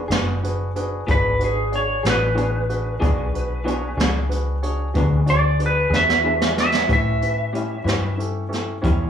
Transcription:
0.08 F#1 B3 D4 F#4 G#4 B4, snare, closed hi-hat
0.43 D4 F#4 G#4 B4, closed hi-hat
0.76 D4 F#4 G#4 B4, closed hi-hat
1.07 G#1 E3 B3 D4 F#4 G#4 B4 D5, kick, closed hi-hat
1.39 D4 F#4 G#4 B4, closed hi-hat
1.44 G#4
1.72 D4 F#4 G#4 C#5 D5, closed hi-hat
2.03 A1 B3 D4 F#4 G#4 B4, snare, closed hi-hat
2.10 B4
2.35 E3 B3 D4 F#4 G#4 C#5, closed hi-hat
2.69 D4 F#4 G#4 B4, closed hi-hat
2.99 B1 E3 B3 D4 F#4 G#4 D5, kick, closed hi-hat
3.33 D4 F#4 G#4 B4, closed hi-hat
3.64 E3 B3 D4 F#4 G#4 C#5, closed hi-hat
3.68 G#4
3.97 C#2 D4 F#4 G#4 C#5, snare, closed hi-hat
4.01 B3
4.29 D4 F#4 G#4 B4, closed hi-hat
4.62 D4 F#4 G#4 C#5, closed hi-hat
4.94 D2 E3 B3 D4 F#4 G#4 B4, kick, closed hi-hat
4.98 G#4
5.26 D4 F#4 G#4 D5, closed hi-hat
5.30 D5
5.59 D4 F#4 G#4 B4, closed hi-hat
5.66 B4
5.90 E2 B3 D4 F#4 G#4 B4, snare
5.96 E5
6.10 snare
6.22 E3 B3 D4 F#4 G#4 B4
6.42 snare
6.55 D4 F#4 G#4 B4, snare
6.60 E5
6.75 snare
6.88 A2 G3 C#4 E4 G4 B4, kick, closed hi-hat
6.93 E5
7.21 C#4 E4 G4 B4, closed hi-hat
7.52 A2 G3 C#4 E4 G4 C#5, closed hi-hat
7.84 G2 G3 C#4 E4 G4 B4, closed hi-hat
7.89 snare
8.17 C#4 E4 G4 A4, closed hi-hat
8.49 C#4 E4 G4 A4, closed hi-hat
8.54 snare
8.82 E2 A2 G3 C#4 E4 G4 C#5, kick, closed hi-hat

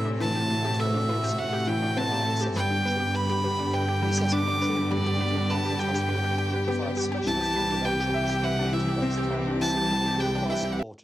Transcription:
Already playing: A2 C3 E3 A3 C4 E4 A4 E5
0.05 D4
0.20 E3 F#4 B4 A5
0.35 G4
0.50 A3
0.65 G4
0.79 A4 B4 E5
0.94 D4
1.08 E4 B4
1.24 G4
1.38 E5 F#5
1.53 G4
1.67 E3 B4 G5
1.82 D4
1.97 C4 B4 A5
2.12 G4
2.26 A4
2.41 G4
2.55 G2 D3 G3 B3 G4 B4 G5
2.70 D4
2.85 B3 B4
3.00 G4
3.15 B4 B5
3.29 G4
3.44 G4 B4
3.59 D4
3.73 B4 G5
3.88 G4
4.02 G3
4.18 G4
4.32 D4 B4 D6
4.47 D4
4.61 B4
4.77 G4
4.91 G3 D5
5.06 G4
5.20 B3 B4
5.35 D4
5.50 B4 A5
5.65 G4
5.79 G4 G5
5.94 G4
6.09 B4 G5
6.24 D4
6.38 G4 G5
6.53 B4
6.67 B3 G4
6.82 D5
6.97 G4
7.12 G4
7.26 C2 E3 C4 A5
7.41 G4
7.56 G3 B4
7.70 D4
7.85 G4 B4 G5
8.00 G4
8.14 E5
8.29 G4
8.44 B4 E5 F#5
8.59 D4
8.73 E3 B4 E5
8.88 G4
9.02 C4
9.17 G4
9.32 G4 B4
9.47 D4
9.61 E3 B4 A5
9.76 G4
9.91 G3
10.06 G4
10.20 G4 B4 G5
10.35 D4
10.49 B4 E5 G5
10.65 G4
10.72 F#5
10.79 E5

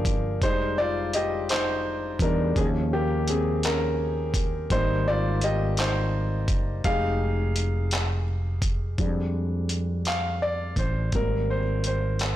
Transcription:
Already playing: G1 F3 A#3 C4 D4 G4 G#4 A#4
0.05 kick, closed hi-hat
0.42 F1 G3 G#3 D#4 C5, kick, closed hi-hat
0.78 F4 D5
1.13 G4 D#5, closed hi-hat
1.49 D#4 C5, clap, closed hi-hat
2.19 E2 G3 G#3 D4 D#4 A#4, kick, closed hi-hat
2.56 D#2 D#3 F3 C#4 G#4, kick, closed hi-hat
2.93 A#3 G4
3.28 C4 G#4, closed hi-hat
3.63 C#4 A#4, clap, closed hi-hat
4.34 kick, closed hi-hat
4.70 G#1 G3 A#3 C4 D#4 C5, kick, closed hi-hat
5.08 F4 D5
5.41 G4 D#5, closed hi-hat
5.77 D#4 C5, clap, closed hi-hat
6.48 F#1, kick, closed hi-hat
6.84 F1 G#3 D#4 G4 G#4 F5, kick, closed hi-hat
7.56 closed hi-hat
7.91 clap, closed hi-hat
8.62 kick, closed hi-hat
8.98 F2 G3 G#3 D4, kick, closed hi-hat
9.69 closed hi-hat
10.05 F5, clap, closed hi-hat
10.42 D5
10.76 A1 C5, kick, closed hi-hat
11.12 G#1 G3 A#3 C4 A#4, kick, closed hi-hat
11.50 C5
11.84 C5, closed hi-hat
12.19 clap, closed hi-hat

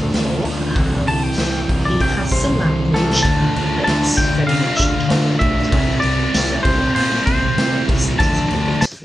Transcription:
Already playing: D3 A3 D4 F4
0.14 D2 D3 A3 D4 F4, snare, open hi-hat
0.45 D2 D3 A3 D4 F4, open hi-hat
0.75 C2 C3 E3 G3 C4 E4, kick, open hi-hat
1.07 C3 E3 G3 C4 E4 A5, open hi-hat
1.23 G5
1.38 C2 C3 E3 G3 C4 E4, snare, open hi-hat
1.69 C2 C3 E3 G3 C4 E4, kick, open hi-hat
1.85 D5
2.00 C2 C3 E3 G3 C4 E4 G5, kick, open hi-hat
2.31 C2 C3 E3 G3 C4 E4 C5, kick, snare, open hi-hat
2.63 C2 C3 E3 G3 C4 E4, high tom
2.94 C2 C3 E3 G3 C4 E4 A4, snare
3.10 snare
3.23 D2 D3 A3 D4 A5, kick, crash
3.27 F4
3.56 D2 D3 A3 D4 F4, crash
3.84 D2 D3 A3 A5, snare, crash
3.89 D4 F4
4.17 D2 D3 A3 D4 F4 G5, kick, crash
4.34 muted distorted electric guitar stroke
4.47 C3 F5, crash
4.64 A3 D4 F4
4.77 D2 D3 A3 F5, kick, crash
4.81 D4 F4
4.95 muted distorted electric guitar stroke
5.10 D3 A3 D4 F4, snare, crash
5.39 B1 D3 A3 D4 F4 E5, kick, crash
5.56 A3 D4 F4
5.72 C2 C3 G3 C4 E4, kick, crash
6.00 C2 C3 G3 C4 D5, crash
6.05 E4
6.33 C2 C3 G3 C4 E4, snare, crash
6.63 C2 C3 G3 C4 E4 C5, kick, crash
6.80 muted distorted electric guitar stroke
6.95 A#2 C5, crash
7.10 G3 C4 E4
7.26 C2 C3 G3 C4 E4 C5, kick, crash
7.42 muted distorted electric guitar stroke
7.57 C3 G3 C4 E4, snare, crash
7.88 C2 C3 G3 C4 E4, kick, crash
8.04 G3 C4 E4
8.19 D2 D3 F3 A3 D4 A5, kick, crash
8.51 D2 D3 F3 A3 D4, crash
8.81 D2 D3 F3 A5, snare, crash

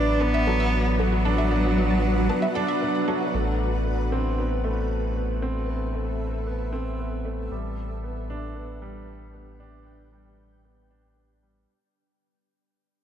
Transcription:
Already playing: A1 F#3 B3 D4 F#4 B4 F#5
0.21 B3 A5
0.34 E5
0.47 F#3 A4
0.60 E5
0.99 F#3 B3 A4
1.12 F#4
1.25 D4 A4
1.38 E5
1.51 B3 D5
1.78 F#3
1.90 A5
2.29 B3 A5
2.42 E5
2.55 D4 A4
2.68 E5
2.82 B3
3.08 F#3 A4
3.21 F#4
3.34 A1 A3
3.69 A4
3.86 B3
4.12 C4
4.27 E5
4.38 B3
4.64 A3
5.16 B3
5.42 C4
5.69 B3
5.95 A3
6.47 B3
6.73 C4
6.99 B3
7.25 A3
7.51 A1 G3 D4 G4
8.04 B3
8.28 D4 G5
8.56 B3
8.82 G3
9.34 B3
9.60 D4
9.86 B3
10.12 G3
10.64 B3
10.90 D4
11.17 B3
11.43 G3

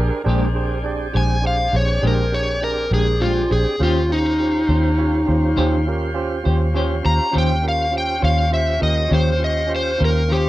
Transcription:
Already playing: D4 G4 G#4 A#4 C5
0.24 A#1 A#2 G#3 C4 D4 G4 G#4 C5
0.29 G4
0.54 D4 G4 G#4 C5
0.84 D4 G4 G#4 D5
1.13 A#1 G#3 D4 G4 G#4 C5 G#5
1.42 D4 G4 G#4 C5
1.47 F5
1.72 A#1 D4 G4 G#4 C5
1.76 C#5
2.02 A#1 A#2 G#3 D4 G4 G#4 C5
2.07 A#4
2.32 D4 G4 G#4 A#4 C#5
2.62 D4 G4 G#4 A#4 D5
2.91 A#1 G#3 D4 G4 G#4 A#4
3.20 A#2 G#3 D4 F4 G4 G#4 C5
3.24 G4
3.49 A#1 D4 G4 G#4 C5
3.79 D#2 D#3 C#4 F4 G4 C5
3.83 G4 C5
4.09 C#4 D#4 F4 G4 C5
4.39 C#4 F4 G4 C5
4.69 D#2 C#4 F4 G4 C5
4.97 C#4 F4 G4 C#5
5.26 D#2 C#4 F4 G4 C5
5.56 D#2 D#3 C#4 F4 G4 C5
5.87 C#4 F4 G4 A#4
6.14 C#4 F4 G4 C5
6.44 D#2 C#4 F4 G4 C5
6.74 D#3 C#4 F4 G4 C5 C#5
7.03 D#2 C#4 F4 G4 C5 A#5
7.31 D#3 C#4 F4 G4 C5 C#5
7.35 D#2 G5
7.62 C#4 F4 G4 A#4
7.68 F5
7.91 C#4 F4 G4 C5
7.98 G5
8.20 D#2 C#4 F4 G4 C5 C#5
8.24 F5
8.51 C#4 F4 G4 C5 E5
8.79 D#2 C#4 F4 G4 A#4 D#5
9.09 D#2 D#3 C#4 F4 G4 C#5
9.13 G4 C5
9.38 C#4 F4 G4 C5
9.44 D#5
9.67 C#4 F4 G4 C5
9.76 C5
9.98 D#2 C#4 F4 G4 A#4 C5
10.03 C#4 A#4
10.28 D#3 C#4 F4 G4 C5
10.32 G4 C5

